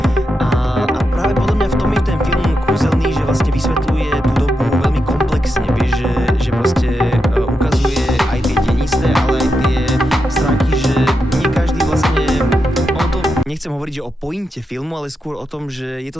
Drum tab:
CC |----------------|----------------|----------------|----------------|
HH |----------------|----------------|----------------|----------------|
CP |----------------|----------------|----------------|----------------|
T2 |-----o-----o----|-o-----o-----o--|---o-----o-----o|-----o-----o----|
BD |o---o---o---o---|o---o---o---o---|o---o---o---o---|o---o---o---o---|

CC |x---------------|----------------|----------------|
HH |--o---o---o---o-|--o---o---o---o-|--o---o---o---o-|
CP |----x-------x---|---xx-------x---|----x-------x---|
T2 |-----o-----o----|-o-----o-----o--|---o-----o-----o|
BD |o---o---o---o---|o---o---o---o---|o---o---o---o---|